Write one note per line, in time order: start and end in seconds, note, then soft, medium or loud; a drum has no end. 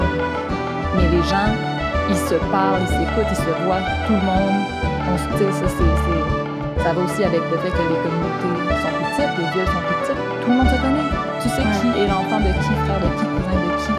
0.00 0.34 E2 medium
0.00 0.43 E2 loud
0.00 0.34 B2 medium
0.00 0.32 G3 medium
0.00 0.32 B3 medium
0.00 0.34 D4 medium
0.00 0.34 E4 medium
0.00 0.17 B4 loud
0.00 0.18 B4 medium
0.00 bodhran medium
0.18 0.34 B4 loud
0.18 0.48 B4 medium
0.18 bodhran medium
0.33 0.48 G3 medium
0.33 0.48 B3 medium
0.33 0.48 D4 medium
0.33 0.47 E4 medium
0.33 0.48 A4 medium
0.33 bodhran medium
0.48 0.83 E2 medium
0.48 0.83 B2 medium
0.48 0.78 E3 medium
0.48 0.82 G3 medium
0.48 0.81 B3 medium
0.48 0.82 D4 medium
0.48 0.80 E4 medium
0.48 0.79 G4 medium
0.48 0.84 G4 medium
0.48 bodhran medium
0.67 bodhran medium
0.79 0.97 B3 soft
0.79 0.97 D4 soft
0.79 0.97 E4 medium
0.79 1.00 D5 medium
0.79 0.83 E5 medium
0.83 0.90 E2 medium
0.83 0.97 G3 soft
0.83 0.97 D5 medium
0.96 1.39 D2 loud
0.96 1.35 D3 medium
0.96 1.29 F#3 medium
0.96 1.30 A3 medium
0.96 1.31 D4 medium
0.96 1.32 E4 medium
0.96 1.14 E5 loud
0.96 1.33 E5 medium
0.96 bodhran loud
1.15 1.31 D5 medium
1.15 bodhran medium
1.30 1.45 F#3 medium
1.30 1.45 A3 medium
1.30 1.44 D4 medium
1.30 1.44 E4 medium
1.30 1.46 A5 loud
1.30 1.48 A5 medium
1.30 bodhran medium
1.44 1.74 D3 loud
1.44 1.81 D3 medium
1.44 1.79 F#3 medium
1.44 1.79 A3 medium
1.44 1.79 D4 medium
1.44 1.78 E4 medium
1.44 1.79 F#5 medium
1.44 1.81 F#5 medium
1.44 bodhran medium
1.64 bodhran medium
1.78 1.86 D2 medium
1.78 1.94 A3 soft
1.78 1.94 D4 soft
1.78 1.94 E4 medium
1.78 1.93 E5 loud
1.78 1.90 E5 medium
1.78 bodhran medium
1.91 2.27 E2 medium
1.91 2.35 E2 medium
1.91 2.27 B2 medium
1.91 2.26 G3 medium
1.91 2.27 B3 medium
1.91 2.28 D4 medium
1.91 2.29 E4 medium
1.91 1.96 C#5 medium
1.91 2.07 D5 loud
1.91 2.12 D5 medium
1.91 bodhran medium
2.09 2.25 D5 medium
2.09 2.28 D5 medium
2.09 bodhran medium
2.25 2.42 G3 medium
2.25 2.42 B3 medium
2.25 2.41 D4 medium
2.25 2.42 C#5 medium
2.25 2.44 C#5 medium
2.25 bodhran medium
2.29 2.41 E4 medium
2.41 2.76 E2 medium
2.41 2.76 B2 medium
2.41 2.71 E3 medium
2.41 2.76 G3 medium
2.41 2.76 B3 medium
2.41 2.75 D4 medium
2.41 2.75 E4 medium
2.41 2.76 B4 medium
2.41 2.75 B4 medium
2.41 bodhran medium
2.60 bodhran medium
2.72 2.82 A1 medium
2.72 2.90 D4 soft
2.72 2.91 E4 medium
2.72 2.87 F#5 loud
2.72 2.90 F#5 medium
2.72 bodhran medium
2.77 2.91 G3 soft
2.77 2.91 B3 soft
2.89 3.32 D2 medium
2.89 3.29 D3 medium
2.89 3.22 F#3 medium
2.89 3.23 A3 medium
2.89 3.25 D4 medium
2.89 3.25 E4 medium
2.89 3.08 F#5 loud
2.89 3.10 F#5 medium
2.89 bodhran medium
3.05 3.21 E5 medium
3.05 3.40 E5 medium
3.05 bodhran medium
3.22 3.39 F#3 medium
3.22 3.39 A3 medium
3.22 3.39 D4 medium
3.22 3.38 E4 medium
3.22 3.37 E5 medium
3.22 bodhran medium
3.37 3.67 D3 medium
3.37 3.75 D3 medium
3.37 3.73 F#3 medium
3.37 3.72 A3 medium
3.37 3.72 D4 medium
3.37 3.71 E4 medium
3.37 3.55 D5 medium
3.37 3.58 D5 medium
3.37 bodhran medium
3.53 3.71 E5 medium
3.53 3.87 E5 medium
3.53 bodhran medium
3.70 3.78 D#2 medium
3.70 3.88 A3 soft
3.70 3.87 D4 soft
3.70 3.87 E4 soft
3.70 3.87 F#5 medium
3.70 bodhran medium
3.84 4.20 E2 medium
3.84 4.29 E2 medium
3.84 4.21 B2 medium
3.84 4.19 G3 medium
3.84 4.19 B3 medium
3.84 4.00 G5 loud
3.84 4.22 G5 medium
3.84 bodhran medium
3.89 4.22 D4 medium
3.89 4.22 E4 medium
3.99 4.18 E5 medium
3.99 4.04 F#5 medium
4.05 bodhran medium
4.17 4.35 G3 soft
4.17 4.35 B3 medium
4.17 4.35 F#5 medium
4.17 4.38 F#5 medium
4.17 bodhran medium
4.22 4.35 D4 medium
4.22 4.35 E4 medium
4.34 4.70 B2 medium
4.34 4.64 E3 medium
4.34 4.69 G3 medium
4.34 4.68 B3 medium
4.34 4.68 D4 medium
4.34 4.68 E4 medium
4.34 4.85 G5 medium
4.34 4.86 G5 medium
4.34 bodhran medium
4.38 4.70 E2 medium
4.53 bodhran medium
4.68 4.75 E2 medium
4.68 4.83 G3 soft
4.68 4.83 B3 medium
4.68 4.83 D4 soft
4.68 4.83 E4 medium
4.81 5.25 D2 loud
4.81 5.21 D3 medium
4.81 5.15 F#3 medium
4.81 5.16 A3 medium
4.81 5.17 D4 medium
4.81 5.18 E4 medium
4.81 4.99 B4 medium
4.81 bodhran medium
4.85 5.01 B4 medium
4.99 5.16 A4 medium
4.99 5.18 A4 medium
4.99 bodhran medium
5.15 5.31 F#3 medium
5.15 5.31 A3 medium
5.15 5.31 D4 medium
5.15 5.30 E4 medium
5.15 5.32 E5 medium
5.15 5.33 E5 medium
5.15 bodhran medium
5.30 5.61 D3 loud
5.30 5.67 D3 medium
5.30 5.67 F#3 medium
5.30 5.66 A3 medium
5.30 5.65 D4 medium
5.30 5.64 E4 medium
5.30 5.66 D5 medium
5.30 5.67 D5 medium
5.30 bodhran medium
5.48 bodhran medium
5.64 5.72 D3 medium
5.64 5.79 A3 soft
5.64 5.80 D4 soft
5.64 5.80 E4 medium
5.64 5.81 C#5 medium
5.64 bodhran medium
5.79 6.22 D2 loud
5.79 6.18 D3 medium
5.79 6.12 F#3 medium
5.79 6.13 A3 medium
5.79 6.14 D4 medium
5.79 6.15 E4 medium
5.79 6.42 D5 loud
5.79 6.43 D5 medium
5.79 bodhran medium
5.97 bodhran medium
6.12 6.29 F#3 medium
6.12 6.29 A3 medium
6.12 6.29 D4 medium
6.12 6.28 E4 medium
6.12 bodhran medium
6.27 6.57 D3 loud
6.27 6.64 D3 medium
6.27 6.63 F#3 medium
6.27 6.62 A3 medium
6.27 6.62 D4 medium
6.27 6.61 E4 medium
6.27 bodhran medium
6.46 bodhran medium
6.61 6.69 D3 medium
6.61 6.77 A3 soft
6.61 6.77 D4 medium
6.61 6.77 E4 medium
6.61 bodhran medium
6.76 7.16 D3 medium
6.76 7.10 F#3 medium
6.76 7.11 A3 medium
6.76 7.12 D4 medium
6.76 7.13 E4 medium
6.76 6.93 B4 medium
6.76 6.94 B4 loud
6.76 bodhran medium
6.95 7.11 A4 medium
7.09 7.26 F#3 medium
7.09 7.26 A3 medium
7.09 7.25 D4 medium
7.09 7.24 E5 medium
7.09 7.27 E5 medium
7.09 bodhran medium
7.13 7.25 E4 medium
7.25 7.62 D3 medium
7.25 7.59 F#3 medium
7.25 7.59 A3 medium
7.25 7.60 D4 medium
7.25 7.58 E4 medium
7.25 7.59 D5 medium
7.25 7.60 D5 medium
7.25 bodhran medium
7.57 7.75 A3 soft
7.57 7.75 D4 soft
7.57 7.74 E4 soft
7.57 7.73 C#5 medium
7.57 7.74 C#5 loud
7.57 bodhran medium
7.73 8.07 E2 medium
7.73 8.07 B2 medium
7.73 8.06 G3 medium
7.73 8.07 B3 medium
7.73 8.08 D4 medium
7.73 8.09 E4 medium
7.73 8.07 B4 medium
7.73 7.90 B4 loud
7.73 bodhran medium
7.91 8.06 B4 medium
7.91 bodhran medium
8.06 8.21 G3 medium
8.06 8.21 B3 medium
8.06 8.22 D4 medium
8.06 8.22 A4 medium
8.06 8.23 A4 medium
8.06 bodhran medium
8.10 8.20 E4 medium
8.22 8.56 E2 medium
8.22 8.56 B2 medium
8.22 8.55 G3 medium
8.22 8.55 B3 medium
8.22 8.55 D4 medium
8.22 8.54 E4 medium
8.22 8.53 G4 medium
8.22 bodhran medium
8.39 bodhran medium
8.54 8.70 G3 soft
8.54 8.70 B3 soft
8.54 8.69 D4 soft
8.54 8.69 E4 medium
8.54 8.71 D5 loud
8.54 8.73 D5 medium
8.54 bodhran medium
8.69 9.07 D3 medium
8.69 9.01 F#3 medium
8.69 9.02 A3 medium
8.69 9.04 D4 medium
8.69 9.04 E4 medium
8.69 8.88 E5 loud
8.69 9.06 E5 loud
8.69 bodhran medium
8.86 9.01 D5 loud
8.86 bodhran medium
9.02 9.18 F#3 medium
9.02 9.18 A3 medium
9.02 9.18 D4 medium
9.02 9.17 E4 medium
9.02 9.17 A5 loud
9.02 9.21 A5 medium
9.02 bodhran medium
9.18 9.53 D3 medium
9.18 9.52 F#3 medium
9.18 9.52 A3 medium
9.18 9.52 D4 medium
9.18 9.50 E4 medium
9.18 9.49 F#5 loud
9.18 9.37 F#5 medium
9.18 bodhran medium
9.36 9.54 F#5 medium
9.36 bodhran medium
9.50 9.66 A3 soft
9.50 9.66 D4 soft
9.50 9.66 E4 medium
9.50 9.67 E5 loud
9.50 9.67 E5 medium
9.66 10.00 E2 medium
9.66 10.00 B2 medium
9.66 9.98 G3 medium
9.66 9.99 B3 medium
9.66 10.00 D4 medium
9.66 10.01 E4 medium
9.66 9.83 D5 loud
9.66 9.84 D5 medium
9.66 bodhran medium
9.84 9.99 D5 loud
9.84 10.02 D5 medium
9.84 bodhran medium
9.99 10.15 G3 medium
9.99 10.15 B3 medium
9.99 10.15 D4 medium
9.99 10.14 E4 medium
9.99 10.14 C#5 medium
9.99 10.16 C#5 medium
9.99 bodhran medium
10.14 10.49 E2 medium
10.14 10.49 B2 medium
10.14 10.48 G3 medium
10.14 10.48 B3 medium
10.14 10.49 D4 medium
10.14 10.47 E4 medium
10.14 10.47 B4 medium
10.14 10.46 B4 medium
10.14 bodhran medium
10.31 bodhran medium
10.45 10.63 D4 soft
10.45 10.63 E4 soft
10.45 10.64 F#5 medium
10.45 10.51 G5 medium
10.45 bodhran medium
10.49 10.64 G3 soft
10.49 10.64 B3 soft
10.49 10.63 F#5 loud
10.62 11.05 D2 medium
10.62 11.01 D3 medium
10.62 10.95 F#3 medium
10.62 10.96 A3 medium
10.62 10.97 D4 medium
10.62 10.98 E4 medium
10.62 10.83 F#5 medium
10.62 10.82 F#5 loud
10.62 bodhran medium
10.80 10.96 E5 medium
10.80 10.95 E5 medium
10.80 bodhran medium
10.95 11.12 F#3 medium
10.95 11.11 A3 medium
10.95 11.12 D4 medium
10.95 11.11 E4 medium
10.95 11.13 E5 medium
10.95 11.11 E5 loud
10.95 bodhran medium
11.11 11.40 D3 medium
11.11 11.47 D3 medium
11.11 11.45 F#3 medium
11.11 11.45 A3 medium
11.11 11.45 D4 medium
11.11 11.44 E4 medium
11.11 11.28 D5 medium
11.11 11.30 D5 medium
11.11 bodhran medium
11.28 11.61 E5 medium
11.28 11.45 E5 medium
11.28 bodhran medium
11.44 11.51 D3 loud
11.44 11.60 A3 soft
11.44 11.59 D4 soft
11.44 11.59 E4 soft
11.44 11.61 F#5 medium
11.59 11.92 E2 medium
11.59 12.01 E2 loud
11.59 11.93 B2 medium
11.59 11.90 G3 medium
11.59 11.91 B3 medium
11.59 11.92 D4 medium
11.59 11.93 E4 medium
11.59 11.77 G5 medium
11.59 11.77 G5 loud
11.59 bodhran medium
11.76 11.95 E5 medium
11.76 11.94 E5 medium
11.76 bodhran medium
11.92 12.07 G3 medium
11.92 12.06 B3 medium
11.92 12.07 D4 medium
11.92 12.06 E4 medium
11.92 12.08 F#5 medium
11.92 12.09 F#5 medium
11.92 bodhran medium
12.07 12.41 E2 medium
12.07 12.41 B2 medium
12.07 12.36 E3 loud
12.07 12.40 G3 medium
12.07 12.40 B3 medium
12.07 12.40 D4 medium
12.07 12.39 E4 medium
12.07 12.25 G5 medium
12.07 12.21 G5 medium
12.07 bodhran medium
12.19 12.25 A5 medium
12.25 12.40 G5 medium
12.25 12.37 G5 medium
12.25 bodhran medium
12.37 12.54 D4 soft
12.37 12.54 E4 medium
12.37 12.41 F#5 medium
12.37 12.58 G5 medium
12.41 12.48 C#2 loud
12.41 12.54 G3 soft
12.41 12.54 B3 medium
12.41 12.55 G5 loud
12.41 bodhran medium
12.53 12.98 D2 medium
12.53 12.92 D3 medium
12.53 12.87 F#3 medium
12.53 12.88 A3 medium
12.53 12.89 D4 medium
12.53 12.88 E4 medium
12.53 12.75 B4 medium
12.53 bodhran medium
12.58 12.74 B4 loud
12.74 12.87 A4 medium
12.74 12.91 A4 medium
12.74 bodhran medium
12.86 13.03 F#3 medium
12.86 13.02 A3 medium
12.86 13.02 D4 medium
12.86 13.02 E4 medium
12.86 12.92 F#5 medium
12.86 bodhran medium
12.90 13.04 E5 medium
12.90 13.06 E5 medium
13.03 13.40 D3 medium
13.03 13.33 D3 loud
13.03 13.40 F#3 medium
13.03 13.39 A3 medium
13.03 13.37 D4 medium
13.03 13.36 E4 medium
13.03 13.50 D5 medium
13.03 13.33 D5 medium
13.03 bodhran medium
13.22 bodhran medium
13.34 13.44 D3 medium
13.34 13.51 D4 medium
13.34 13.51 E4 medium
13.34 13.38 B4 medium
13.34 bodhran medium
13.39 13.51 A3 soft
13.39 13.55 C#5 medium
13.51 13.94 D2 medium
13.51 13.85 D3 medium
13.51 13.84 F#3 medium
13.51 13.85 A3 medium
13.51 13.86 D4 medium
13.51 13.86 E4 medium
13.51 13.98 D5 medium
13.51 13.98 D5 loud
13.51 bodhran medium
13.70 bodhran medium
13.85 13.98 F#3 medium
13.85 13.98 A3 medium
13.85 13.98 D4 medium
13.85 13.98 E4 medium
13.85 bodhran medium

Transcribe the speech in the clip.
mais, mais les gens, ils se parlent, ils s'écoutent, ils se voient, tout le monde. Ça, c'est ça va aussi avec le fait que les communautés sont plus petites, les villes sont plus petites, tout le monde se connaît. Tu sais qui est l'enfant de qui, frère de qui, cousin de qui,